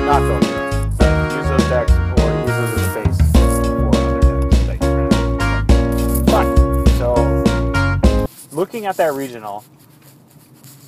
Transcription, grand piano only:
Already playing: C#4 F4 G#4 C#5
1.00 D#3 D#4 F#4 A#4 D#5
2.17 D#4 F#4 A#4 D#5
3.34 A#2 C#4 F4 A#4 C5
3.42 C#5
3.93 C#4 F4 A#4 C#5
4.81 C#4 F4 A#4 C#5
5.69 A#2 C#4 F4 A#4 C#5
6.28 C#4 F4 A#4 C5
6.36 C#5
7.16 C#4 F4 A#4 C#5
8.03 G#2 C4 D#4 G#4 C5

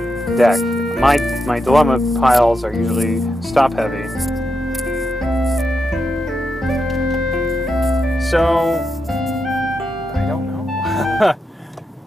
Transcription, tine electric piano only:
Already playing: F4
0.27 A#3
0.97 E4
1.33 D4
1.68 A#3
2.39 F4
2.73 A#3
3.44 E4
3.80 D4
4.15 C4
4.86 F4
5.21 C4
5.92 E4
6.27 D4
6.62 C4
7.33 F4
7.69 C4
8.38 E4
8.73 D4
9.09 C4
9.80 G4
10.14 C4
10.85 E4

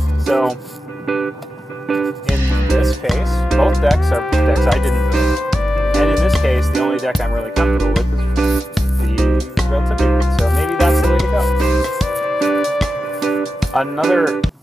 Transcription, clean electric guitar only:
0.26 D4 G4 B4
1.07 D4 G4 B4
1.72 muted clean electric guitar stroke
1.89 D4 G4 B4
2.69 D#4 G4 C5
3.51 D#4 G4 C5
4.32 D#4 G4 C5
4.56 D#4 G4 C5
5.14 D#4 G4 C5
5.94 D4 G4 B4
6.75 D4 G4 B4
7.56 D4 G4 B4
7.79 D4 G4 B4
8.37 D4 G4 B4
9.18 D#4 G4 C5
9.99 D#4 G4 C5
10.79 D#4 G4 C5
11.03 D#4 G4 C5
11.60 D#4 G4 C5
12.41 D4 G4 B4
13.22 D4 G4 B4
14.03 D4 G4 B4
14.27 D4 G4 B4

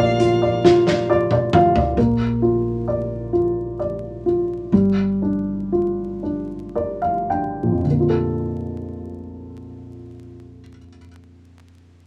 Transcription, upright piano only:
Already playing: A#3 F4 D5
0.20 F4
0.42 D5
0.64 F4
0.87 D5
1.09 F4 D5
1.32 D5
1.54 F4 F5
1.76 D5
1.98 A#3
2.42 F4
2.88 D5
3.33 F4
3.79 D5
4.26 F4
4.73 G3
5.22 D4
5.72 F4
6.23 D4
6.75 A#4 D5
7.02 F5
7.30 D4 G5
7.63 A#1
7.72 F2
7.81 D3
7.91 A#3
8.00 F4
8.10 A4

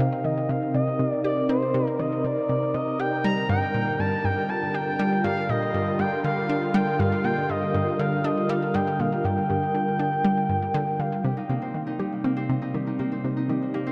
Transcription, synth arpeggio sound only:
0.00 C3
0.24 D#3
0.49 C3
0.74 C3
0.99 C3
1.24 G4
1.49 C4
1.74 C3
1.99 D#3
2.24 C3
2.49 C3
2.74 C3
2.99 G4
3.24 G3
3.49 G2
3.74 A#2
3.99 G2
4.24 G2
4.49 D3
4.74 D4
4.99 G3
5.24 G2
5.49 A#2
5.74 G2
5.99 G2
6.24 D3
6.49 D4
6.74 G3
6.99 G2
7.24 A#2
7.49 G2
7.74 G2
7.99 D3
8.24 D4
8.49 G3
8.74 G2
8.99 A#2
9.25 G2
9.50 G2
9.75 D3
9.99 D4
10.24 G3
10.49 G2
10.74 D3
10.99 D3
11.24 C3
11.49 C3
11.74 D#3
11.99 G4
12.24 C4
12.49 C3
12.74 D#3
12.99 C3
13.24 C3
13.49 D#3
13.74 G4

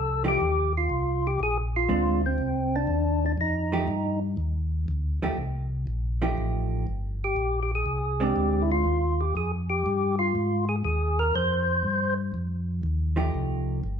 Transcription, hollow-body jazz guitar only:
0.24 F3 A3 D#4 G4
1.89 G#3 C4 D4
3.72 F3 A3 D#4 G4
5.22 F3 A3 D#4 G4
6.22 F3 A3 D#4 G4
8.20 G#3 C4 D4
13.16 F3 A3 D#4 G4

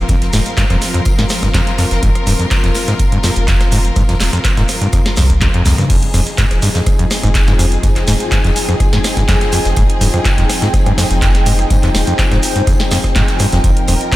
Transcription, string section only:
Already playing: F3 C4 F4 A#4
5.90 F3 C4 D#4 G#4
13.64 A#4

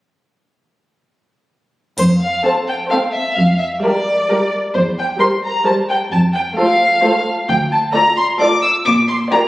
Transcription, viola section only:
2.45 C4 A4
2.91 C4 A4
3.83 G3 G4
4.29 G3 G4
5.20 G3 G4
5.67 G3 G4
6.58 A3 F4
7.03 A3 F4
7.95 A3 F4
8.40 A3 F4
9.32 A#3 F4

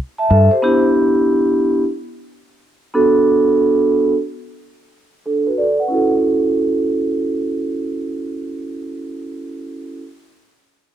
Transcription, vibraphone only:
0.18 E5 A5
0.30 A4 E5
0.51 G4 C5
0.62 B3 D4 E4 G4
2.94 B3 D4 F#4 A4
5.26 D4 A4
5.47 F#4 B4
5.58 A4 D5
5.80 B4 F#5
5.88 C#4 E4 F#4
5.94 A4

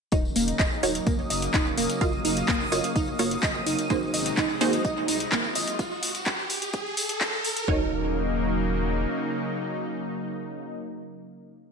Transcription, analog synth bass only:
0.12 D#1
0.36 D#1
0.59 D#1
0.83 D#1
1.07 F#1
1.30 F#1
1.54 D#1
1.78 D#1
2.01 F#1
2.25 F#1
2.48 F#1
2.72 F#1
2.96 F#1
3.19 F#1
3.43 F#1
3.67 F#1
3.90 G#1
4.14 G#1
4.37 G#1
4.61 G#1
4.85 C2
5.08 C2
5.32 G#1
5.56 G#1
7.68 D#1

